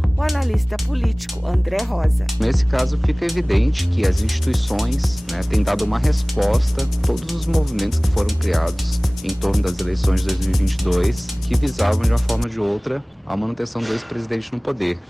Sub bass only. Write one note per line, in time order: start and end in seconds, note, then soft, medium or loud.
0.79 2.75 A#1 medium
2.79 3.53 A#1 medium
3.54 3.74 A#1 medium
3.79 3.99 F2 medium
4.04 4.50 D#2 medium
4.79 6.75 A#1 medium
6.79 7.87 A#1 medium
7.92 8.01 D#2 medium
8.79 10.75 A#1 medium
10.79 11.78 A#1 medium
11.79 11.99 F2 medium
12.04 12.44 A#1 medium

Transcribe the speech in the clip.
o analista político André Rosa. Nesse caso, fica evidente que as instituições né, têm dado uma resposta a todos os movimentos que foram criados em torno das eleições de 2022, que visavam de uma forma ou de outra a manutenção do ex-presidente no poder.